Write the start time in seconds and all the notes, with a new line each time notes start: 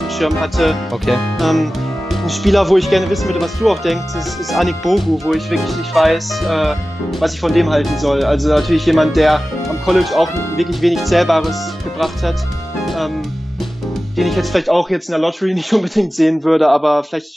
Already playing: E2 G3 A#3 E4 G4 D#5 E5
0.29 F2 G#3 C4 D#4, ride
0.34 C4 F4 G#4 D#5
0.53 G#3 C4 D#4 F4 G#4 C5 F5, muted upright bass stroke, kick, crash
0.65 G2, hi-hat pedal
0.90 ride
1.02 G#2 C3 D#3 G#3 D#5 G#5, ride
1.06 F4 C5
1.37 A#2 G#3 C4 D#4 G#4, snare, hi-hat pedal, ride
1.41 C4 F4 D#5
1.62 G3 A#3 E4 G4 D#5 E5
1.74 C3, ride
1.97 muted upright bass stroke
2.10 G2, snare, hi-hat pedal, ride
2.33 ride
2.45 D#2, ride
2.68 muted upright bass stroke
2.82 E2 A#3 E4 G4 C#5, hi-hat pedal, mid tom
2.94 floor tom
3.06 floor tom
3.16 F2 F3 G#3 C4 D#4 F4 G4 C5, kick, crash
3.40 C4 F4 G#4 D#5, snare, ride
3.53 D#2, hi-hat pedal
3.76 D#4 G#4 C5 F5, ride
3.89 C2, ride
4.13 F4 C5 D#5 G#5
4.24 D#2 D#4 G#4 C5 G5, snare, hi-hat pedal, ride
4.48 F3 G#3 C4 D#4 F4 G#4 C5 D#5 F5 G#5, ride
4.61 F2, ride
4.84 muted upright bass stroke
4.97 G2, snare, hi-hat pedal, ride
5.20 D#4 G#4 C5 F5, muted upright bass stroke, ride
5.30 G#2 C4 D5, ride
5.34 F4 G#4 D#5
5.55 F3 G#3 C4 D#4 F4 G4 C5 D#5 G#5
5.68 A#2 D#4 G#4 C5 F5, snare, hi-hat pedal, ride
5.91 C4 F4 G#4 C5 D#5 A#5
6.04 G#2 G#3 D#4 F4 C5, ride
6.30 C4 F4 G#4 D#5
6.40 G2, snare, hi-hat pedal, ride
6.64 D#4 G#4 C5 F5, kick, crash
6.77 F2
6.99 F3 G#3 C4 D#4 G4
7.12 D#2, snare, hi-hat pedal, ride
7.36 ride
7.48 G#1 F3 G#3 C4 D#4 F4 G4 C5 D#5 G#5, ride
7.84 A#1 F4 C5 D#5 G#5, snare, hi-hat pedal, ride
8.07 ride
8.20 C2, ride
8.56 G#1 C4 F4 G#4 D#5, snare, hi-hat pedal, ride
8.80 ride
8.91 A#1 F3 A#3 C4 C#4 F4 G#4 C#5, ride
9.15 C#4 G#4 A#4 D#5, kick, crash
9.27 C2, hi-hat pedal
9.51 F3 A#3 C4 C#4 G#4 A#4 F5
9.63 C#2, ride
9.75 A#1
9.87 G#1 F4 A#4 C#5 G#5, snare
9.98 D#2 G#4 C5, snare, hi-hat pedal, ride
10.02 D#4 G5
10.25 D#4 G#4 C5 F5
10.35 F2 F3 G#3 C4 D#4 G4, ride
10.71 A#2, snare, hi-hat pedal, ride
10.94 F3 G#3 C4 D#4 F4 G4 G#4 C5 D#5 F5 G#5, muted upright bass stroke, ride
11.07 G#2 C4 F4 G#4 D#5, ride
11.43 G2, snare, hi-hat pedal, ride
11.47 D#4 G#4 C5 F5
11.67 C4 F4 G#4 D#5, snare
11.79 F2 G#3 D#4 F4 C5, ride
11.96 D5
12.03 C4 F4 G#4 D#5, snare, ride
12.15 C2, hi-hat pedal
12.39 D#4 G#4 C5 F5, ride
12.51 D#2, ride
12.74 F3 G#3 C4 D#4 F4 G4 C5 D#5 G#5
12.88 C#2, snare, hi-hat pedal, ride
13.23 C2, ride
13.58 A#1, snare, hi-hat pedal, ride
13.81 F3 G#3 C4 D#4 G4, ride
13.95 G#1, ride
14.17 F3 G#3 C4 D#4 F4 G#4 C5 D#5 G#5
14.30 G1 C4 F4 G#4 D#5, hi-hat pedal
14.43 snare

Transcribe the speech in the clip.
dem Schirm hatte. Okay. Ähm, ein Spieler, wo ich gerne wissen würde, was du auch denkst, ist, ist Anik Bogu, wo ich wirklich nicht weiß, äh, was ich von dem halten soll. Also natürlich jemand, der am College auch wirklich wenig Zählbares gebracht hat, ähm, den ich jetzt vielleicht auch jetzt in der Lottery nicht unbedingt sehen würde, aber vielleicht